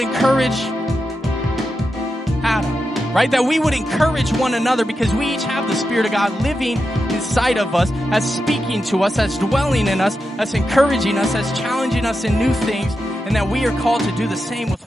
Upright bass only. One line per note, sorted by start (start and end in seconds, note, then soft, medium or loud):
0.20 0.48 C2 medium
1.24 1.52 D2 medium
2.27 2.72 C2 loud
2.96 3.24 A#1 medium
4.00 4.28 C2 medium
7.79 8.23 C2 loud
8.48 8.76 A#1 medium
9.52 9.79 C2 medium
10.54 10.99 D2 loud
11.24 11.52 C2 medium
12.27 12.55 D2 medium
13.30 13.75 C2 loud
13.99 14.27 A#1 medium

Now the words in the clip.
encourage Adam right? That we would encourage one another because we each have the Spirit of God living inside of us, as speaking to us, as dwelling in us, as encouraging us, as challenging us in new things, and that we are called to do the same with